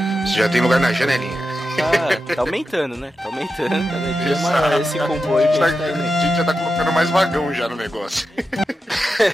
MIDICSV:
0, 0, Header, 1, 5, 480
1, 0, Start_track
1, 0, Tempo, 677966
1, 257, Time_signature, 4, 2, 24, 8
1, 740, Tempo, 703400
1, 3140, Tempo, 668896
1, 6063, End_track
2, 0, Start_track
2, 0, Title_t, "Erhu"
2, 0, Program_c, 0, 110
2, 0, Note_on_c, 0, 79, 84
2, 272, Note_on_c, 0, 77, 93
2, 283, Note_off_c, 0, 79, 0
2, 750, Note_on_c, 0, 72, 72
2, 760, Note_off_c, 0, 77, 0
2, 1717, Note_off_c, 0, 72, 0
2, 2198, Note_on_c, 0, 79, 76
2, 2248, Note_on_c, 0, 82, 78
2, 2258, Note_off_c, 0, 79, 0
2, 2298, Note_on_c, 0, 79, 82
2, 2309, Note_off_c, 0, 82, 0
2, 2366, Note_on_c, 0, 82, 81
2, 2376, Note_off_c, 0, 79, 0
2, 2416, Note_on_c, 0, 79, 74
2, 2426, Note_off_c, 0, 82, 0
2, 2482, Note_on_c, 0, 82, 81
2, 2492, Note_off_c, 0, 79, 0
2, 2550, Note_on_c, 0, 79, 90
2, 2561, Note_off_c, 0, 82, 0
2, 2684, Note_on_c, 0, 77, 93
2, 2694, Note_off_c, 0, 79, 0
2, 3143, Note_on_c, 0, 75, 90
2, 3154, Note_off_c, 0, 77, 0
2, 3390, Note_on_c, 0, 72, 77
2, 3401, Note_off_c, 0, 75, 0
2, 3632, Note_on_c, 0, 75, 84
2, 3643, Note_off_c, 0, 72, 0
2, 4099, Note_off_c, 0, 75, 0
2, 4104, Note_on_c, 0, 77, 106
2, 4559, Note_off_c, 0, 77, 0
2, 4574, Note_on_c, 0, 77, 94
2, 5267, Note_off_c, 0, 77, 0
2, 6024, Note_on_c, 0, 79, 97
2, 6063, Note_off_c, 0, 79, 0
2, 6063, End_track
3, 0, Start_track
3, 0, Title_t, "Dizi"
3, 0, Program_c, 1, 73
3, 2526, Note_on_c, 1, 79, 72
3, 2688, Note_on_c, 1, 77, 82
3, 2698, Note_off_c, 1, 79, 0
3, 3031, Note_off_c, 1, 77, 0
3, 3035, Note_on_c, 1, 77, 72
3, 3138, Note_off_c, 1, 77, 0
3, 3143, Note_on_c, 1, 75, 89
3, 3370, Note_off_c, 1, 75, 0
3, 3411, Note_on_c, 1, 72, 67
3, 3653, Note_on_c, 1, 75, 77
3, 3664, Note_off_c, 1, 72, 0
3, 4001, Note_off_c, 1, 75, 0
3, 4019, Note_on_c, 1, 75, 72
3, 4136, Note_on_c, 1, 77, 90
3, 4147, Note_off_c, 1, 75, 0
3, 4551, Note_off_c, 1, 77, 0
3, 4555, Note_on_c, 1, 79, 52
3, 4597, Note_on_c, 1, 77, 78
3, 4607, Note_off_c, 1, 79, 0
3, 5307, Note_off_c, 1, 77, 0
3, 6025, Note_on_c, 1, 79, 86
3, 6063, Note_off_c, 1, 79, 0
3, 6063, End_track
4, 0, Start_track
4, 0, Title_t, "Guzheng"
4, 0, Program_c, 2, 107
4, 0, Note_on_c, 2, 53, 59
4, 236, Note_off_c, 2, 53, 0
4, 245, Note_on_c, 2, 53, 59
4, 1706, Note_off_c, 2, 53, 0
4, 3618, Note_on_c, 2, 51, 66
4, 4579, Note_on_c, 2, 53, 65
4, 4713, Note_on_c, 2, 60, 52
4, 4826, Note_on_c, 2, 65, 45
4, 4952, Note_on_c, 2, 67, 48
4, 5063, Note_off_c, 2, 51, 0
4, 5073, Note_on_c, 2, 72, 54
4, 5662, Note_off_c, 2, 60, 0
4, 5778, Note_off_c, 2, 65, 0
4, 5901, Note_off_c, 2, 67, 0
4, 6008, Note_on_c, 2, 55, 70
4, 6014, Note_off_c, 2, 53, 0
4, 6023, Note_off_c, 2, 72, 0
4, 6063, Note_off_c, 2, 55, 0
4, 6063, End_track
5, 0, Start_track
5, 0, Title_t, "Cello"
5, 0, Program_c, 3, 42
5, 0, Note_on_c, 3, 55, 89
5, 253, Note_off_c, 3, 55, 0
5, 257, Note_on_c, 3, 53, 95
5, 712, Note_off_c, 3, 53, 0
5, 741, Note_on_c, 3, 48, 64
5, 1686, Note_off_c, 3, 48, 0
5, 2526, Note_on_c, 3, 55, 80
5, 2664, Note_on_c, 3, 53, 81
5, 2674, Note_off_c, 3, 55, 0
5, 3143, Note_on_c, 3, 51, 81
5, 3154, Note_off_c, 3, 53, 0
5, 3625, Note_off_c, 3, 51, 0
5, 3630, Note_on_c, 3, 51, 74
5, 4081, Note_off_c, 3, 51, 0
5, 4106, Note_on_c, 3, 53, 96
5, 4560, Note_off_c, 3, 53, 0
5, 4605, Note_on_c, 3, 53, 74
5, 5283, Note_off_c, 3, 53, 0
5, 6024, Note_on_c, 3, 55, 98
5, 6063, Note_off_c, 3, 55, 0
5, 6063, End_track
0, 0, End_of_file